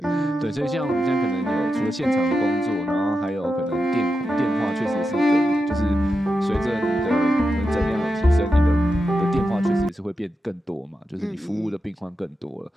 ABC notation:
X:1
M:5/8
L:1/16
Q:1/4=106
K:Dm
V:1 name="Grand piano"
D4 C2 F4 | D4 C2 F4 | D4 C2 F4 | D4 C2 F4 |
D4 G4 F2 | D4 G4 F2 | D4 G4 F2 |]
V:2 name="Cello"
z4 z3/2 D/2 C4 | A,2 B,2 C2 D3 z | z6 C4 | A,6 D3 z |
G,6 A,4 | C2 B,2 A,2 A,3 z | F,6 G,4 |]
V:3 name="Upright bass" clef=bass
z8 z2 | z8 z2 | z8 z2 | z8 z2 |
D,,3 D,2 z D,3 D,- | D,2 D,,3 D,3 D,, z | D,,3 D,2 z D,3 D, |]